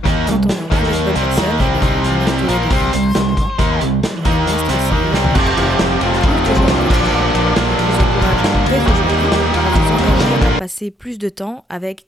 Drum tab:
CC |----------------|----------------|----------------|x-------------x-|
RD |----------------|----------------|----------------|--x-x-x-x-x-x---|
HH |x-x-x-x-x-x-x-x-|x-x-x-x-x-x-x-x-|x-x-x-x-x-x-----|----------------|
SD |----o--o----o---|----o-------o---|----o---------o-|----o--o----o---|
FT |----------------|----------------|---------------o|----------------|
BD |o-----o-------o-|o-------o-----o-|o-----o-----o---|o-------o--o--o-|

CC |----------------|----------------|
RD |--x-x-x-x-x-x-x-|x-x-x-x-x-x-x-x-|
HH |----------------|----------------|
SD |----o--o----o---|----o-------o---|
FT |----------------|----------------|
BD |--------o-oo-o--|o-------o--o--o-|